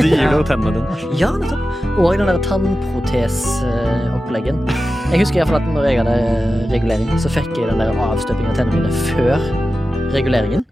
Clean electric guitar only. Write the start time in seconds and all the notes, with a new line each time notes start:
Already playing: A4
0.24 C#5
1.44 B4
2.23 G4
3.04 A4
3.44 C#5
3.85 A4
4.67 B4
5.27 A4
5.47 E4
7.08 A4
7.36 B4
7.63 A4
7.89 G4
8.17 B4
8.44 A4
8.71 G4
9.11 A4
9.52 G4
9.93 G4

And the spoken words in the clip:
De gir deg tennene dine. Ja, nettopp. Og den der tannproteseoppleggen. Jeg husker i hvert fall at når jeg hadde regulering, så fikk jeg den der avstøping av tennene mine før reguleringen.